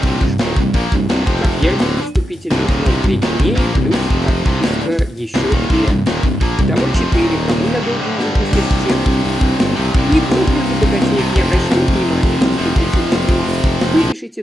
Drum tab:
CC |----------------|----------------|----------------|----------------|
HH |o-o-o-o-o-o-o-o-|o-o-o-o-o-o-o-o-|o-o-o-o-o-o-o-o-|o-o-o-o-o-o-o-o-|
SD |----o-------o--o|----o-------o---|----o-------o--o|----o--o----o---|
BD |o-o---o-o-o---o-|o-o-----o-----o-|o-o---o-o-o---o-|o-o-----o-----o-|

CC |----------------|----------------|x---------------|----------------|
HH |o-o-o-o-o-o-o-o-|o-o-o-o---------|--o-o-o-o-o-o-o-|o-o-o-o-o-o-o-o-|
SD |----o-------o---|----o-------o---|----o-------o---|----o-------o-o-|
BD |o-o---o-o-o---o-|o-------------o-|o-o---o---o-----|o-o---o---o-----|

CC |----------------|----------------|
HH |o-o-o-o-o-o-o-o-|o-o-o-o-o-o-o-o-|
SD |----o-------o---|----o-------o---|
BD |o-o---o---o-----|o-o---o---o-----|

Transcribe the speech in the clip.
книжку. «Как я вижу, вступительный взнос две гинеи плюс подписка еще две. Итого четыре. Кому я должен выписать чек?» Никто, кроме богатеев, не обращает внимания на вступительный взнос. Выпишите